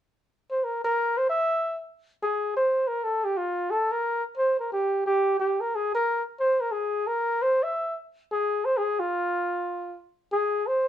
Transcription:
flugelhorn
0.51 C5
0.64 A#4
0.84 A#4
1.17 C5
1.29 E5
2.22 G#4
2.57 C5
2.88 A#4
3.04 A4
3.24 G4
3.37 F4
3.71 A4
3.92 A#4
4.37 C5
4.60 A#4
4.72 G4
5.06 G4
5.39 G4
5.61 A#4
5.75 G#4
5.95 A#4
6.39 C5
6.61 A#4
6.72 G#4
7.07 A#4
7.42 C5
7.63 E5
8.31 G#4
8.65 C5
8.77 G#4
8.99 F4
10.32 G#4
10.67 C5

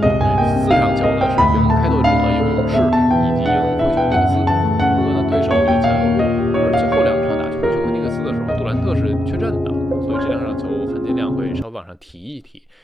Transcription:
grand piano
0.03 C2 D#5
0.21 G2 G#5
0.38 A#3 G5
0.56 C4
0.71 D#4 F5
0.89 G4
1.03 A#4 D#5
1.21 C5 G5
1.38 D2 B5
1.55 A2
1.70 A3 A5
1.88 C4
2.04 D4 F5
2.24 D5
2.40 A4
2.58 C5
2.74 E2 E5
2.93 B2 A5
3.11 E3 G5
3.29 B3
3.46 D4 F#5
3.63 B4
3.79 E4 E5
3.97 B4 G5
4.12 F#2 F#5
4.29 C#3
4.47 E3 A5
4.64 A3
4.80 C#4 F#5
4.98 F#4
5.15 E4
5.32 A4 E5
5.51 D#2 C#5
5.68 A#2 G5
5.84 D#3 F5
6.03 A#3
6.19 F4 D#5
6.38 G4
6.54 D#4 C#5
6.74 G4 F5
6.92 D#4 C#5
7.12 G4
7.30 D#4
7.46 G4
7.63 F4 A#4
7.84 A#3
8.05 D#3
8.29 A#2
8.48 A#1 D#5
8.72 F2
8.92 C#3
9.13 C4
9.33 F4
9.51 G#4
9.71 C#4
9.91 C5
10.09 C#4 C#5
10.14 C6 F6
10.19 G#6
10.29 C5
10.49 C#4
10.68 G#4
10.88 F4
11.09 C4
11.29 C#3
11.50 F2

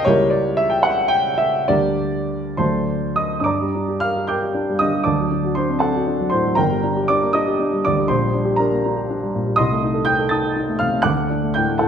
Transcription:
grand piano
0.05 C#2 G3 A#3 E4 G4 A#4 C#5
0.30 D5
0.57 E5
0.70 G5
0.83 F#5
1.08 G5
1.38 E5
1.68 D2 G3 A#3 D4 G4 A#4 D5
2.57 D2 F#3 A3 D4 C5 A5 C6
3.16 D#5 D#6
3.40 G2 D6 D#6
3.46 D5 A#5
3.61 G3
3.75 D4
3.88 G4
4.00 A#4 F5 F6
4.17 G4
4.27 A#4 G5 D6 G6
4.42 G4
4.54 D4
4.69 G3
4.79 D3 D#5 D#6
4.93 G3
5.04 D2 D5 A5 D6
5.19 F#3
5.32 D4
5.45 F#4
5.55 D4 C5 C6
5.69 C4
5.79 D4 A4 F#5 A5
5.95 F#4
6.07 D4
6.20 F#3
6.30 A2 C5 C6
6.45 F#3
6.55 G1 A#4 G5 A#5
6.71 G3
6.83 D4
6.97 G4
7.08 D4 D5 D6
7.23 A#3
7.33 D4 D#5 D#6
7.47 G4
7.59 D4
7.73 G3
7.85 D2 D5 D6
7.98 G3
8.08 A#1 C5 C6
8.23 G3
8.35 D4
8.45 G4
8.56 D4 A#4 A#5
8.72 A#3
8.85 D4
8.96 G4
9.10 D4
9.23 G3
9.35 A#2
9.47 G3
9.56 C2 D#5 C6 D#6
9.71 A3
9.83 D#4
9.94 A4
10.05 D#4 G5 G6
10.19 A4
10.29 D#4 A5 D#6 A6
10.44 A4
10.56 D#4
10.69 A3
10.79 C3 F5 F6
10.92 A3
11.02 D2 F#5 D6 F#6
11.18 A3
11.30 D4
11.43 A3
11.54 A2 G5 G6
11.68 A3
11.78 A2 A4 F#5 A5

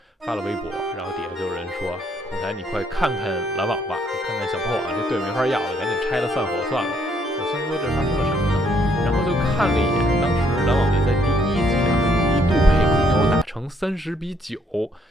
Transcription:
pipe organ
0.22 D#4
0.38 F4
0.71 G4
1.04 G#4
1.36 A#4
1.68 C5
1.99 D5
2.32 A#4
2.64 F4
2.96 G4
3.92 A#4
4.07 A#4 C5
4.23 A#4 C5
4.41 A4
4.56 G4 D5
4.71 F4
4.87 D#4 D#5
5.19 F5
5.34 G4
5.50 A4 G5
5.66 A#4
5.81 A4 A5
6.14 F5
6.30 G4
6.46 F4 C5
6.61 D#4
6.77 D4 D5
6.93 D#4
7.08 F4
7.24 G4
7.40 A4
7.55 A#4
7.71 G4 D#5
7.86 D#1 D#2 F5
8.02 F1 F2 D#5
8.18 D5
8.34 G1 G2 C5
8.49 A#4
8.64 G#1 G#2 G#4
8.97 A#1 A#2
9.13 C5
9.29 C2 C3 D5
9.45 D#5
9.60 D2 D3 F4 D5
9.92 A#1 A#2
10.08 C5
10.25 F1 F2 A#4
10.41 G#4
10.57 G1 G2 G4 A#4
10.73 G#4
10.89 A#4
11.07 C5
11.23 D5
11.39 D#5
11.55 A#1 A#2 F4 D5
11.71 C2 C3 A#3
11.87 A#1 A#2 C4
12.02 A1 A2
12.18 G1 G2 D4
12.34 F1 F2
12.50 D#1 D#2 D#4 G4 D#5
12.82 F4
12.98 G1 G2
13.14 A1 A2 G4
13.29 A#1 A#2

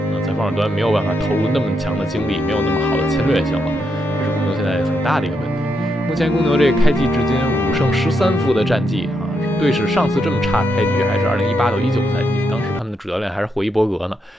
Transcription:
cello
Already playing: G#2 D#3 C4
0.52 D#3 C4 D#4
1.77 D#4
2.18 D#2 D#3 C#4 G4
3.38 D#4
3.79 G#2 D#3 C4 D4
4.55 D#3 C4
5.35 A#2 D3 D4
5.78 F3
6.17 D2 A#3 F4
6.96 D#2 D#3 A#3 G4
7.38 D3
7.76 G2 C3
8.16 A#2 G4
8.58 F2 C3 G#3
8.97 D3
9.36 D#3 G#4
9.77 F3
10.16 G2 D3 G3 B4
10.57 B2
10.96 D4
11.37 B4
11.75 G#2 C3 C4 G#4
12.19 G#3
12.59 G2 D3 A#3 G4

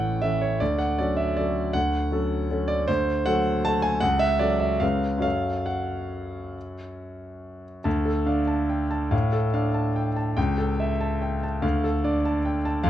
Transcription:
grand piano
Already playing: A1 E3 C#4 A4 F#5 G5
0.22 E3 C#4 A4 E5
0.42 C#5
0.60 D2 D5
0.79 F#5
0.98 F#3 C#4 A4 D5
1.17 E5
1.37 F#3 C#4 A4 D5
1.73 D2 F#5
2.11 F#3 C#4 A4
2.51 F#3 C#4 A4
2.68 D5
2.88 D2 C5
3.26 F#3 A3 A4 F#5
3.65 F#3 A3 A4 A5
3.82 G#5
4.00 C#2 F#5
4.19 E5
4.39 F#3 C#4 A4 D5
4.60 E5
4.80 C#2 G#3 C#4 B4 F5
5.18 F#2 F#3 C#4 A4
5.22 F5
5.66 F#5
7.84 D2 A5
8.05 A4
8.26 D4 F5
8.47 A5
8.69 G5
8.91 A5
9.11 A2 F5
9.33 A4
9.53 D4 F5
9.74 A5
9.96 G5
10.16 A5
10.37 C#2 G5
10.58 A4
10.80 E5
11.01 A5
11.22 G5
11.43 A5
11.62 D2 F5
11.84 A4
12.04 D4 D5
12.25 A5
12.45 G5
12.65 A5
12.84 F2 F5

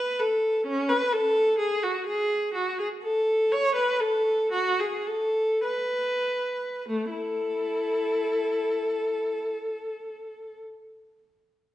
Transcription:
viola
Already playing: B4
0.20 A4
0.67 C#4
0.89 B4
1.12 A4
1.59 G#4
1.83 F#4
2.07 G#4
2.55 F#4
2.79 G#4
3.03 A4
3.52 C#5
3.76 B4
4.01 A4
4.53 F#4
4.80 G#4
5.07 A4
5.64 B4
6.89 A3
7.11 E4 A4

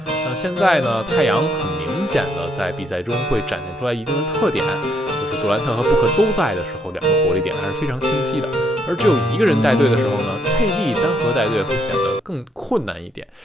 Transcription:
harpsichord
0.06 D#3 C5
0.56 F3
0.83 G3
1.08 F3 A#4
1.34 D#3
1.59 D3
1.87 C3
2.10 C#3 A4
3.09 D3 F#4
4.07 D#3
4.34 A4
4.56 D3 A#4
4.82 C3
5.07 D3 A4
5.31 D#3
5.57 D3
5.81 C3 A#4
6.05 D#3 C5
7.02 D#3 A#4
7.52 D3
8.01 C3 A4
8.53 A#4
8.77 A4
8.98 A#2 G4
9.46 A2
9.71 A#2
9.96 C3
10.18 D3
10.44 D#3 C5
10.68 F3
10.94 G3 A#4
11.19 D#3
11.44 D3
11.68 C3 C5
11.91 G2 D5

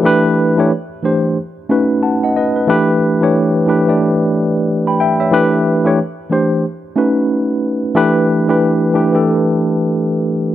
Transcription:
tine electric piano
Already playing: E4
0.03 E3 A3 D4 G4 B4
0.57 E3 A3 D4 G4 C#5
1.03 E3 A3 D4 G4 C5
1.69 A3 C#4 D#4 F#4 B4
2.03 F#5 A5
2.24 D#5 F#5
2.36 B4 D#5
2.56 B4
2.67 E3 A3 D4 G4 B4
3.21 E3 A3 D4 G4 C#5
3.66 E3 A3 D4 G4 B4
3.87 E3 A3 D4 G4 D5
4.87 G5 B5
5.00 E5 G5
5.20 C#5 E5
5.31 E3 A3 D4 G4 B4
5.84 E3 A3 D4 G4 C#5
6.30 E3 A3 D4 G4 C5
6.96 A3 C#4 D#4 F#4 B4
7.94 E3 A3 D4 G4 B4
8.48 E3 A3 D4 G4 B4
8.93 E3 A3 D4 G4 B4
9.13 E3 A3 D4 G4 A4

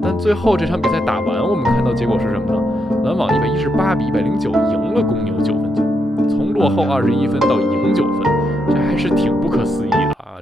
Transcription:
felt piano
0.03 F2
0.44 A3 C4
0.84 A3 C4 C5 C6
1.26 A3 C4
1.65 C2 A#3 A#5
2.07 A3 C4
2.48 A3 C4
2.90 A3 C4
3.29 D2 A4 A5
3.74 A3 D4
4.14 A3 D4
4.54 A3 D4 E4 E5
4.96 A2
5.38 A3 D4
5.77 A3 D4
6.18 A3 D4
6.60 G2
7.02 G3 A#3 D4
7.41 G3 A#3 D4 C5 C6
7.83 G3 A#3 D4
8.25 D2 A#4 A#5
8.67 G3 A#3 D4
9.11 G3 A#3 D4
9.52 G3 A#3 D4
9.92 D2 A4 A5

